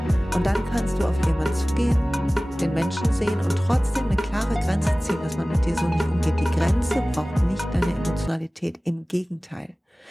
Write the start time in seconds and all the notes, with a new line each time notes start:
Already playing: B2 B3 D#4 F#4 D#5 F#5 A#5
0.05 F#3 F#4
0.10 F#1 C#4 A#4 C#5, kick, shaker
0.32 open hi-hat, low woodblock
0.47 A#5, kick, shaker
0.55 cross-stick, low woodblock, shaker
0.76 F#3 F#4 A#4 C#5, open hi-hat
1.00 C#2, cross-stick, shaker
1.19 F#3 F#4
1.23 A#4 C#5, kick, open hi-hat, low woodblock
1.46 cross-stick, shaker
1.61 shaker
1.68 open hi-hat, shaker
1.87 F#3 F#4
1.91 A#4, kick, shaker
1.95 C#5
2.14 open hi-hat, low woodblock
2.29 kick, shaker
2.37 cross-stick, low woodblock, shaker
2.52 shaker
2.58 F#3 F#4 A#4 C#5, open hi-hat
2.82 F#2, low woodblock, shaker
2.97 low woodblock
3.01 F#3 F#4, kick, open hi-hat
3.06 A#4 C#5
3.27 cross-stick, shaker
3.42 shaker
3.50 cross-stick, open hi-hat, shaker
3.69 G#3 B3 G#4
3.73 G#1 A#4 B4, kick, shaker
3.88 G#4
3.95 open hi-hat, low woodblock
4.11 kick
4.16 D#5, cross-stick, low woodblock, shaker
4.39 G#3 G#4 A#4, open hi-hat
4.43 B4
4.56 F#5
4.64 D#2, shaker
4.82 G#3 G#4
4.87 A#4 B4 D#5, kick, open hi-hat, low woodblock
5.02 shaker
5.09 cross-stick, shaker
5.32 open hi-hat
5.50 G#3 G#4
5.55 A#4 B4, kick, shaker
5.77 G#5, open hi-hat, low woodblock
5.92 G#5
6.00 cross-stick, shaker
6.21 G#3 G#4 A#4 B4, open hi-hat
6.38 G#5
6.46 cross-stick, low woodblock, shaker
6.61 G#3, low woodblock
6.67 G#4 A#4, kick, open hi-hat
6.72 B4
6.83 shaker
6.91 B1 F#5, cross-stick, shaker
7.14 D#2, open hi-hat
7.33 G#1 G#3 G#4, kick
7.37 A#4 B4, shaker
7.59 open hi-hat, low woodblock
7.74 kick
7.82 cross-stick, low woodblock, shaker
8.03 G#3 G#4 A#4 B4, open hi-hat